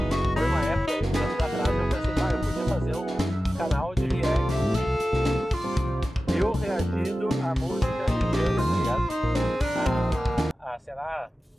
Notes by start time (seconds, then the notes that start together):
Already playing: D#4 B4
0.00 F#1 F#3 B3 E4 G#4
0.10 F#4 D#5, muted clean electric guitar stroke, snare, closed hi-hat
0.25 kick
0.36 E3 B3 D#4 E4 G#4 C#5, open hi-hat
0.49 D#2, muted clean electric guitar stroke
0.62 F#1 E3 B3 D#4 G#4, closed hi-hat
0.75 F#1, muted clean electric guitar stroke
0.87 D#4 B4, muted clean electric guitar stroke, closed hi-hat
1.01 F#1 F#3 B3 E4 F#4, muted clean electric guitar stroke, snare
1.12 E3 B3 D#4 G#4, snare, closed hi-hat
1.26 muted clean electric guitar stroke, snare
1.40 A#3 F#4, kick, open hi-hat
1.52 F#3 B3 D#4 E4 G#4
1.64 F#1 E3 B3 D#4 G#4, kick, closed hi-hat
1.78 muted clean electric guitar stroke
1.90 D#4 B4, muted clean electric guitar stroke, kick, closed hi-hat
2.04 kick
2.16 B1 F#3 B3 E4 F#4, muted clean electric guitar stroke, snare, closed hi-hat
2.30 kick
2.41 F#1 E3 B3 D#4 G#4, open hi-hat
2.55 F#3 B3 E4 B4, muted clean electric guitar stroke
2.67 B1 E3 B3 D#4 G#4, closed hi-hat
2.81 F#3 B3 E4 G#4, muted clean electric guitar stroke
2.93 F#5, muted clean electric guitar stroke, closed hi-hat
3.07 muted clean electric guitar stroke, snare
3.19 F#2 E3 B3 D#4 G#4 E5, snare, closed hi-hat
3.33 muted clean electric guitar stroke
3.45 kick, open hi-hat
3.55 F#3 B3 D#4 G#4 B4 C#5, muted fretless electric bass stroke
3.59 B3 E4
3.71 C2 F3 A#3 D4 A4, kick, closed hi-hat
3.84 muted fretless electric bass stroke, muted clean electric guitar stroke
3.97 C3 G3 C4 F4 A4, muted clean electric guitar stroke, kick, closed hi-hat
4.10 C2 G3 C4 F4 A4, kick
4.23 F4 D5, muted clean electric guitar stroke, snare, closed hi-hat
4.36 kick
4.48 F3 A#3 D4 G4 A4 E5, snare, open hi-hat
4.62 A2, muted clean electric guitar stroke
4.73 C2 F3 A#3 D4 A4 F5, closed hi-hat
4.87 C2, muted clean electric guitar stroke
5.00 muted clean electric guitar stroke, closed hi-hat
5.12 C2 G3 A#3 C4 F4, muted clean electric guitar stroke, snare
5.25 F3 A#3 D4 A4, snare, closed hi-hat
5.39 muted clean electric guitar stroke
5.51 F4 D5, kick, open hi-hat
5.63 G3 A#3 C4 D4 F4 A4 C5
5.76 C2 F3 A#3 D4 A4, kick, closed hi-hat
5.90 muted clean electric guitar stroke
6.03 muted clean electric guitar stroke, kick, snare, closed hi-hat
6.16 kick
6.27 F2 G3 C4 F4 C5, muted clean electric guitar stroke, snare, closed hi-hat
6.42 kick
6.54 C2 F3 A#3 D4 A4, open hi-hat
6.66 G3 C4 F4 A4, muted fretless electric bass stroke
6.79 F2 F3 A#3 D4 A4, closed hi-hat
6.92 G3 C4 F4 A4
7.04 muted clean electric guitar stroke, closed hi-hat
7.17 muted clean electric guitar stroke
7.30 C3 F3 A#3 D4 A4, snare, closed hi-hat
7.44 muted clean electric guitar stroke
7.56 kick, open hi-hat
7.69 G3 A#3 C4 D4 F4 A4, muted fretless electric bass stroke
7.81 A#1 G#3 C4 D#4 G4 G#4, kick, closed hi-hat
7.95 muted fretless electric bass stroke, muted clean electric guitar stroke
8.07 A#2 F3 A#3 D#4 G4 C5, muted clean electric guitar stroke, kick, snare, closed hi-hat
8.21 A#1 F3 A#3 D#4 G#4, kick
8.32 G4 D#5, muted clean electric guitar stroke, snare, closed hi-hat
8.46 kick
8.58 G#3 C4 D#4 F4 G4 C5, open hi-hat
8.72 G2, snare
8.83 A#1 G#3 C4 D#4 G4, closed hi-hat
8.98 A#1, muted clean electric guitar stroke
9.09 D#4 C5, muted clean electric guitar stroke, closed hi-hat
9.23 A#1 F3 A#3 D#4 A#4, muted clean electric guitar stroke
9.35 G#3 C4 D#4 G4 G#4, snare, closed hi-hat
9.49 muted clean electric guitar stroke
9.61 D4 A#4, kick, open hi-hat
9.74 F3 A#3 C4 D#4 G4
9.86 A#1 G#3 C4 D#4 G4 G#4, kick, closed hi-hat
10.00 muted clean electric guitar stroke
10.12 A#3 G4, muted clean electric guitar stroke, kick, closed hi-hat
10.26 kick
10.37 D#2 F3 A#3 D#4 F4, muted clean electric guitar stroke, snare, closed hi-hat